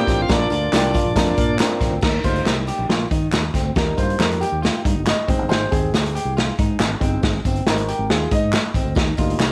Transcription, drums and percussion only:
0.07 kick medium
0.07 snare soft
0.07 closed hi-hat medium
0.07 tambourine soft
0.28 kick loud
0.28 snare loud
0.28 closed hi-hat medium
0.28 tambourine medium
0.50 closed hi-hat medium
0.50 tambourine medium
0.73 snare loud
0.73 clap medium
0.73 closed hi-hat medium
0.73 tambourine medium
0.94 kick medium
0.94 closed hi-hat medium
0.94 tambourine medium
1.16 kick medium
1.16 snare loud
1.16 closed hi-hat loud
1.16 tambourine soft
1.37 kick loud
1.37 closed hi-hat medium
1.37 tambourine soft
1.59 snare loud
1.59 clap medium
1.59 closed hi-hat loud
1.59 tambourine medium
1.81 kick medium
1.81 snare soft
1.81 closed hi-hat medium
1.81 tambourine soft
2.01 kick loud
2.01 snare loud
2.01 crash medium
2.01 tambourine medium
2.24 kick medium
2.24 closed hi-hat medium
2.24 tambourine medium
2.36 closed hi-hat soft
2.46 snare loud
2.46 clap medium
2.46 tambourine medium
2.67 closed hi-hat medium
2.67 tambourine soft
2.90 snare loud
3.11 kick loud
3.11 closed hi-hat medium
3.11 tambourine soft
3.32 snare loud
3.32 clap medium
3.32 tambourine medium
3.54 kick medium
3.54 snare soft
3.54 closed hi-hat medium
3.54 tambourine soft
3.76 kick loud
3.76 snare loud
3.76 tambourine soft
3.98 kick medium
3.98 closed hi-hat medium
3.98 tambourine soft
4.10 closed hi-hat soft
4.20 snare loud
4.20 clap medium
4.20 tambourine medium
4.32 closed hi-hat medium
4.41 closed hi-hat medium
4.41 tambourine soft
4.63 snare loud
4.63 tambourine soft
4.85 kick loud
4.85 closed hi-hat medium
4.85 tambourine soft
5.07 snare loud
5.07 clap medium
5.07 tambourine medium
5.28 kick loud
5.28 closed hi-hat medium
5.28 tambourine soft
5.49 snare loud
5.49 tambourine medium
5.72 kick medium
5.72 closed hi-hat medium
5.72 tambourine medium
5.94 snare loud
5.94 clap medium
5.94 tambourine medium
6.06 closed hi-hat medium
6.16 closed hi-hat medium
6.16 tambourine medium
6.37 snare loud
6.37 tambourine soft
6.59 kick loud
6.59 closed hi-hat medium
6.80 snare loud
6.80 clap medium
6.80 tambourine medium
7.01 kick medium
7.01 closed hi-hat medium
7.01 tambourine soft
7.23 kick loud
7.23 snare loud
7.23 tambourine medium
7.45 kick medium
7.45 closed hi-hat medium
7.45 tambourine medium
7.56 closed hi-hat medium
7.67 snare loud
7.67 clap medium
7.67 tambourine medium
7.78 closed hi-hat medium
7.88 closed hi-hat medium
7.88 tambourine medium
8.10 snare loud
8.31 kick medium
8.31 closed hi-hat medium
8.31 tambourine soft
8.53 snare loud
8.53 clap medium
8.53 tambourine medium
8.74 kick medium
8.74 closed hi-hat medium
8.74 tambourine soft
8.95 kick loud
8.95 snare loud
8.95 tambourine medium
9.17 kick medium
9.17 closed hi-hat medium
9.17 tambourine medium
9.30 closed hi-hat soft
9.40 snare loud
9.40 clap medium
9.40 tambourine medium

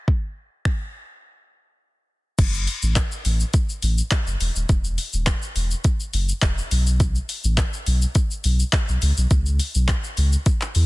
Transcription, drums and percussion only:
0.08 kick loud
0.65 finger snap loud
0.65 kick loud
2.39 kick loud
2.39 closed hi-hat medium
2.39 crash loud
2.39 shaker medium
2.54 shaker soft
2.67 open hi-hat medium
2.67 shaker medium
2.82 shaker medium
2.96 kick loud
2.96 clap loud
2.96 closed hi-hat medium
2.96 shaker medium
3.12 shaker medium
3.25 open hi-hat medium
3.25 shaker medium
3.40 shaker medium
3.54 kick loud
3.54 closed hi-hat medium
3.54 shaker medium
3.69 shaker medium
3.82 open hi-hat medium
3.82 shaker medium
3.98 shaker medium
4.11 kick loud
4.11 clap loud
4.11 closed hi-hat medium
4.11 shaker medium
4.27 shaker medium
4.41 open hi-hat medium
4.41 shaker medium
4.56 shaker medium
4.69 kick loud
4.69 closed hi-hat medium
4.69 shaker medium
4.84 shaker medium
4.98 open hi-hat medium
4.98 shaker medium
5.13 shaker medium
5.27 kick loud
5.27 clap loud
5.27 closed hi-hat medium
5.27 shaker medium
5.42 shaker medium
5.56 open hi-hat medium
5.56 shaker medium
5.71 shaker medium
5.84 kick loud
5.84 closed hi-hat medium
5.84 shaker medium
6.00 shaker medium
6.13 open hi-hat medium
6.13 shaker medium
6.29 shaker medium
6.42 kick loud
6.42 clap loud
6.42 closed hi-hat medium
6.42 shaker medium
6.58 shaker medium
6.71 open hi-hat medium
6.71 shaker medium
6.87 shaker medium
7.00 kick loud
7.00 closed hi-hat medium
7.00 shaker medium
7.15 shaker soft
7.29 open hi-hat medium
7.29 shaker medium
7.44 shaker medium
7.58 kick loud
7.58 clap loud
7.58 closed hi-hat medium
7.58 shaker medium
7.73 shaker medium
7.86 open hi-hat medium
7.86 shaker medium
8.02 shaker medium
8.15 kick loud
8.15 closed hi-hat medium
8.15 shaker medium
8.31 shaker medium
8.44 open hi-hat medium
8.44 shaker medium
8.60 shaker medium
8.73 kick loud
8.73 clap loud
8.73 closed hi-hat medium
8.73 shaker medium
8.88 shaker medium
9.02 open hi-hat medium
9.02 shaker medium
9.17 shaker medium
9.31 kick loud
9.31 closed hi-hat medium
9.31 shaker medium
9.46 shaker soft
9.59 open hi-hat medium
9.59 shaker medium
9.75 shaker medium
9.88 kick loud
9.88 clap loud
9.88 closed hi-hat medium
9.88 shaker medium
10.04 shaker medium
10.17 open hi-hat medium
10.17 shaker soft
10.32 shaker medium
10.46 kick loud
10.46 closed hi-hat medium
10.46 shaker medium
10.61 clap medium
10.61 shaker medium
10.75 open hi-hat medium
10.75 shaker medium

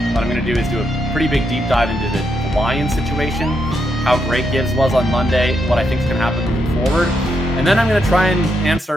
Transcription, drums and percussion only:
0.16 kick loud
0.55 kick loud
0.55 crash medium
1.35 kick loud
1.35 crash medium
1.74 kick loud
2.13 snare loud
2.13 crash medium
2.53 kick medium
2.92 kick loud
2.92 crash medium
3.72 snare medium
4.12 snare medium
4.31 snare medium
4.49 high tom medium
4.89 high tom medium
5.09 mid tom medium
5.29 mid tom medium
5.68 mid tom medium
5.87 mid tom medium
6.07 mid tom loud
6.47 floor tom loud
6.66 floor tom medium
6.86 kick loud
6.86 crash loud
6.86 crash medium
7.26 crash medium
7.66 crash medium
8.04 kick loud
8.04 crash loud
8.44 snare loud
8.44 crash medium

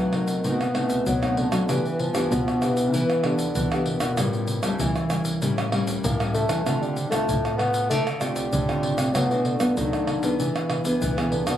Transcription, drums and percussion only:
0.13 pandeiro soft
0.13 tamborim medium
0.13 surdo soft
0.28 pandeiro medium
0.28 shaker medium
0.28 surdo soft
0.44 pandeiro medium
0.44 shaker medium
0.44 surdo soft
0.61 pandeiro soft
0.61 tamborim medium
0.61 shaker soft
0.75 pandeiro medium
0.75 tamborim medium
0.90 pandeiro medium
0.90 shaker medium
0.90 surdo soft
1.06 pandeiro medium
1.06 shaker medium
1.06 surdo medium
1.23 pandeiro soft
1.23 tamborim medium
1.23 shaker soft
1.37 pandeiro medium
1.52 pandeiro medium
1.52 tamborim medium
1.52 shaker medium
1.69 pandeiro medium
1.69 tamborim medium
1.69 shaker medium
1.69 surdo medium
1.85 pandeiro soft
1.85 shaker soft
1.99 pandeiro medium
2.15 pandeiro medium
2.15 tamborim medium
2.15 shaker medium
2.15 surdo soft
2.32 pandeiro medium
2.32 shaker medium
2.32 surdo medium
2.48 pandeiro soft
2.48 tamborim medium
2.48 shaker soft
2.62 pandeiro medium
2.62 tamborim medium
2.62 shaker medium
2.62 surdo soft
2.77 pandeiro medium
2.77 shaker medium
2.77 surdo soft
2.94 pandeiro medium
2.94 shaker medium
2.94 surdo medium
3.10 pandeiro soft
3.10 tamborim medium
3.10 shaker soft
3.24 pandeiro medium
3.24 tamborim medium
3.39 pandeiro medium
3.39 shaker medium
3.39 surdo soft
3.55 pandeiro medium
3.55 shaker medium
3.55 surdo medium
3.72 pandeiro soft
3.72 tamborim medium
3.72 shaker soft
3.86 pandeiro medium
4.00 pandeiro medium
4.00 tamborim medium
4.00 shaker medium
4.17 pandeiro medium
4.17 tamborim medium
4.17 shaker medium
4.17 surdo medium
4.33 pandeiro soft
4.33 shaker soft
4.47 pandeiro medium
4.47 shaker medium
4.63 pandeiro medium
4.63 tamborim medium
4.63 shaker medium
4.63 surdo soft
4.79 pandeiro medium
4.79 shaker medium
4.79 surdo medium
4.96 pandeiro soft
4.96 tamborim medium
4.96 shaker soft
5.10 pandeiro medium
5.10 tamborim medium
5.10 shaker medium
5.10 surdo soft
5.25 pandeiro medium
5.25 shaker medium
5.25 surdo soft
5.42 pandeiro medium
5.42 shaker medium
5.42 surdo medium
5.58 pandeiro soft
5.58 tamborim medium
5.58 shaker soft
5.72 pandeiro medium
5.72 tamborim medium
5.87 pandeiro medium
5.87 shaker medium
5.87 surdo soft
6.04 pandeiro medium
6.04 shaker medium
6.04 surdo medium
6.20 pandeiro soft
6.20 tamborim medium
6.20 shaker soft
6.34 pandeiro medium
6.34 shaker medium
6.49 pandeiro medium
6.49 tamborim medium
6.49 shaker medium
6.66 pandeiro medium
6.66 tamborim medium
6.66 shaker medium
6.66 surdo medium
6.83 pandeiro soft
6.83 shaker soft
6.96 pandeiro medium
6.96 shaker medium
7.12 pandeiro medium
7.12 tamborim medium
7.12 shaker medium
7.12 surdo soft
7.29 pandeiro medium
7.29 shaker medium
7.29 surdo medium
7.45 pandeiro soft
7.45 tamborim medium
7.45 shaker soft
7.59 pandeiro soft
7.59 tamborim medium
7.59 surdo soft
7.74 pandeiro medium
7.74 shaker medium
7.74 surdo soft
7.91 pandeiro medium
7.91 shaker medium
7.91 surdo soft
8.07 pandeiro soft
8.07 tamborim medium
8.07 shaker soft
8.21 pandeiro soft
8.21 tamborim medium
8.21 shaker medium
8.36 pandeiro medium
8.36 shaker medium
8.36 surdo soft
8.53 pandeiro medium
8.53 shaker medium
8.53 surdo loud
8.69 pandeiro soft
8.69 tamborim medium
8.69 shaker soft
8.83 pandeiro medium
8.83 surdo soft
8.98 pandeiro medium
8.98 tamborim medium
8.98 shaker medium
9.15 pandeiro medium
9.15 tamborim medium
9.15 shaker medium
9.15 surdo medium
9.31 pandeiro soft
9.31 shaker soft
9.45 pandeiro medium
9.60 pandeiro medium
9.60 tamborim medium
9.60 shaker medium
9.60 surdo soft
9.77 pandeiro medium
9.77 shaker medium
9.77 surdo medium
9.93 pandeiro soft
9.93 tamborim medium
9.93 shaker soft
10.07 pandeiro medium
10.07 tamborim medium
10.07 surdo soft
10.23 pandeiro medium
10.23 shaker medium
10.23 surdo soft
10.40 pandeiro medium
10.40 shaker medium
10.40 surdo soft
10.56 pandeiro soft
10.56 tamborim medium
10.56 shaker soft
10.70 pandeiro medium
10.70 tamborim medium
10.85 pandeiro medium
10.85 shaker medium
10.85 surdo soft
11.02 pandeiro medium
11.02 shaker medium
11.02 surdo medium
11.18 pandeiro soft
11.18 tamborim medium
11.18 shaker soft
11.32 pandeiro medium
11.47 pandeiro medium
11.47 tamborim medium
11.47 shaker medium

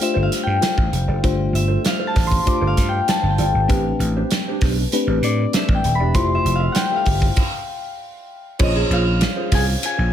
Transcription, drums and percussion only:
0.01 closed hi-hat medium
0.32 snare soft
0.32 closed hi-hat medium
0.62 snare loud
0.62 closed hi-hat medium
0.78 kick medium
0.93 closed hi-hat medium
1.24 kick loud
1.24 closed hi-hat medium
1.55 closed hi-hat medium
1.85 snare loud
1.85 closed hi-hat medium
2.16 kick medium
2.16 snare soft
2.16 open hi-hat medium
2.32 kick medium
2.47 kick medium
2.47 closed hi-hat loud
2.77 kick medium
2.77 snare soft
2.77 closed hi-hat medium
3.08 snare loud
3.08 closed hi-hat loud
3.38 closed hi-hat medium
3.70 kick loud
3.70 closed hi-hat medium
4.00 closed hi-hat medium
4.31 snare loud
4.31 closed hi-hat medium
4.61 kick medium
4.61 snare soft
4.61 open hi-hat medium
4.92 closed hi-hat loud
5.23 closed hi-hat medium
5.53 snare loud
5.53 closed hi-hat loud
5.69 kick medium
5.84 closed hi-hat medium
6.15 kick loud
6.15 closed hi-hat medium
6.46 closed hi-hat medium
6.75 snare loud
6.75 closed hi-hat medium
7.06 kick medium
7.06 open hi-hat medium
7.22 kick medium
7.36 kick loud
7.36 crash medium
8.59 kick loud
8.59 crash loud
8.91 ride medium
9.21 snare loud
9.21 ride medium
9.52 kick medium
9.52 snare soft
9.52 open hi-hat medium
9.52 ride medium
9.83 hi-hat pedal medium
9.83 ride medium

